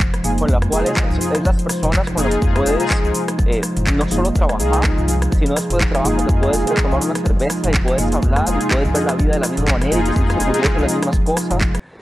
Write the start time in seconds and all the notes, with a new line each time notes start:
Already playing: F1 G#3 D#4 F4 C5
0.00 F3, kick, clap, cabasa
0.14 cross-stick, closed hi-hat, cabasa
0.24 F1 A#3 D#4 F4 G#4, mid tom, open hi-hat, cabasa
0.38 closed hi-hat, cabasa
0.48 F2 G#3, kick, cabasa
0.62 cross-stick, closed hi-hat, cabasa
0.72 F1 D#4 F4 G#4, open hi-hat, cabasa
0.86 C3, closed hi-hat, cabasa
0.97 F3, kick, cross-stick, clap, cabasa
1.10 C2, mid tom, cabasa
1.21 F3 D#4 F4 G#4, open hi-hat, cabasa
1.35 F3, cross-stick, closed hi-hat, cabasa
1.45 F1 F3, kick, cabasa
1.59 closed hi-hat, cabasa
1.69 F3, cross-stick, open hi-hat, cabasa
1.83 F1 C3, closed hi-hat, mid tom, cabasa
1.94 F3, kick, clap, cabasa
2.07 cross-stick, closed hi-hat, cabasa
2.17 F1 A#3 D#4 F4 G#4, mid tom, open hi-hat, cabasa
2.31 closed hi-hat, cabasa
2.42 F2 G#3 D#4 F4 G#4, kick, cabasa
2.56 cross-stick, closed hi-hat, cabasa
2.66 F1, open hi-hat, cabasa
2.80 C3 D#4 F4 G#4, closed hi-hat, cabasa
2.90 F3, kick, cross-stick, clap, cabasa
3.04 C2, cabasa
3.14 F3 D#4 F4 G#4, open hi-hat, cabasa
3.28 F3, cross-stick, closed hi-hat, cabasa
3.38 F1 F3, kick, cabasa
3.52 open hi-hat, cabasa
3.63 F3, cross-stick, open hi-hat, cabasa
3.76 F1 C3, closed hi-hat, mid tom, cabasa
3.87 F3, kick, clap, cabasa
4.01 cross-stick, closed hi-hat, cabasa
4.11 F1 A#3 D#4 F4 G#4, mid tom, open hi-hat, cabasa
4.25 closed hi-hat, cabasa
4.35 F1 G#3, kick, cabasa
4.49 cross-stick, closed hi-hat, cabasa
4.59 C2 D#4 F4 G#4, open hi-hat, cabasa
4.73 C3, closed hi-hat, cabasa
4.83 F3, kick, cross-stick, clap, cabasa
4.97 C2, mid tom, cabasa
5.08 F3 D#4 F4 G#4, open hi-hat, cabasa
5.21 F3, cross-stick, closed hi-hat, cabasa
5.32 F1 F3 G#4, kick, cabasa
5.46 closed hi-hat, cabasa
5.56 F3, cross-stick, open hi-hat, cabasa
5.70 F1 C3, closed hi-hat, mid tom, cabasa
5.80 F3, kick, clap, cabasa
5.95 cross-stick, closed hi-hat, cabasa
6.04 F1 A#3 D#4 F4 G#4, mid tom, open hi-hat, cabasa
6.19 closed hi-hat, cabasa
6.29 F2 G#3 D#4 F4 G#4, kick, cabasa
6.43 cross-stick, closed hi-hat, cabasa
6.53 F1, open hi-hat, cabasa
6.67 C3 D#4 F4 G#4, closed hi-hat, cabasa
6.77 F3, kick, cross-stick, clap, cabasa
6.91 C2, cabasa
7.01 F3 D#4 F4 G#4, open hi-hat, cabasa
7.15 F3, cross-stick, closed hi-hat, cabasa
7.26 F1 F3, kick, cabasa
7.39 open hi-hat, cabasa
7.50 F3, cross-stick, open hi-hat, cabasa
7.64 F1 C3, closed hi-hat, mid tom, cabasa
7.74 F3, kick, clap, cabasa
7.88 cross-stick, closed hi-hat, cabasa
7.98 F1 A#3 D#4 F4 G#4, mid tom, open hi-hat, cabasa
8.12 closed hi-hat, cabasa
8.22 F2 G#3, kick, cabasa
8.36 cross-stick, closed hi-hat, cabasa
8.47 F1 D#4 F4 G#4, open hi-hat, cabasa
8.60 C3, closed hi-hat, cabasa
8.71 F3, kick, cross-stick, clap, cabasa
8.84 C2, mid tom, cabasa
8.95 F3 D#4 F4 G#4, open hi-hat, cabasa
9.09 F3, cross-stick, closed hi-hat, cabasa
9.19 F1 F3, kick, cabasa
9.33 closed hi-hat, cabasa
9.43 F3, cross-stick, open hi-hat, cabasa
9.57 F1 C3, closed hi-hat, mid tom, cabasa
9.67 F3, kick, clap, cabasa
9.81 cross-stick, closed hi-hat, cabasa
9.92 F1 A#3 D#4 F4 G#4, mid tom, open hi-hat, cabasa
10.06 closed hi-hat, cabasa
10.16 F2 G#3 D#4 F4 G#4, kick, cabasa
10.30 cross-stick, closed hi-hat, cabasa
10.40 F1, open hi-hat, cabasa
10.54 C3 D#4 F4 G#4, closed hi-hat, cabasa
10.64 F3, kick, cross-stick, clap, cabasa
10.78 C2, cabasa
10.89 F3 D#4 F4 G#4, open hi-hat, cabasa
11.02 F3, cross-stick, closed hi-hat, cabasa
11.13 F1 F3, kick, cabasa
11.26 open hi-hat, cabasa
11.37 F3, cross-stick, open hi-hat, cabasa
11.51 F1 C3, closed hi-hat, mid tom, cabasa
11.61 F3, kick, clap, cabasa
11.75 cross-stick, closed hi-hat, cabasa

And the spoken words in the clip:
con la cual es, es, las personas con las que puedes eh, no solo trabajar, sino después del trabajo te puedes ir a tomar una cerveza y puedes hablar y puedes ver la vida de la misma manera y te sientes orgulloso de las mismas cosas.